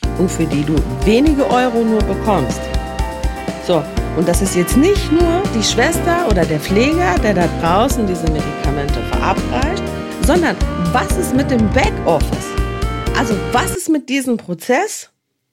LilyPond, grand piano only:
\new Staff \with { instrumentName = "Grand piano" } { \time 4/4 \key bes \major \tempo 4 = 122 << { r1 | r4. g''8 a''8 g''8 e''8 e''8 | r1 | r1 |
r1 | r1 | r1 | } \\ { <bes d' f' g'>1 | <bes c' e' g'>1 | <bes d' f' g'>4. r4 <bes d' f' g'>4 r8 | <bes c' e' g'>4. r4 <bes c' e' g'>4 r8 |
<bes c' ees' f'>4. r4 <bes c' ees' f'>4 <bes ees' g' d''>8~ | <bes ees' g' d''>4 r4. <bes d' ees' g'>4 r8 | <bes d' f' g'>4. r4 <bes d' f' g'>4 r8 | } >> }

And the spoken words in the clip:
und für die du wenige Euro nur bekommst. So, und das ist jetzt nicht nur die Schwester oder der Pfleger, der da draußen diese Medikamente verabreicht, sondern was ist mit dem Backoffice? Also was ist mit diesem Prozess,